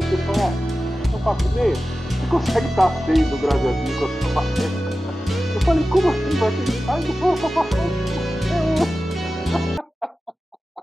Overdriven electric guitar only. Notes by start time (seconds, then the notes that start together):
Already playing: E4
2.48 E5
3.19 F#5
3.55 F#5
3.89 C#5
4.25 B4
5.31 B4
5.64 F#4
5.99 G#4
6.35 F#4
6.69 B4
7.05 F#4
7.39 G#4
7.76 F#4
8.10 B4
8.45 F#4
8.80 A4
9.16 F#4
9.50 A4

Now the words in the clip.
O pessoal, é, São quatro e meia? Você consegue estar seis no gradeadinho com a sua bateria? Eu falei, como assim? Vai ter ensaio? Não, para passar o som. É hoje.